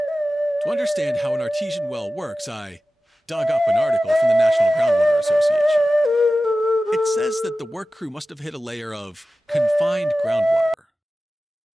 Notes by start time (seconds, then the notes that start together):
0.08 D5
3.31 E5
4.06 E5
4.88 D5
5.24 D5
6.05 A#4
6.44 A4
6.85 A4
9.50 D5
10.25 E5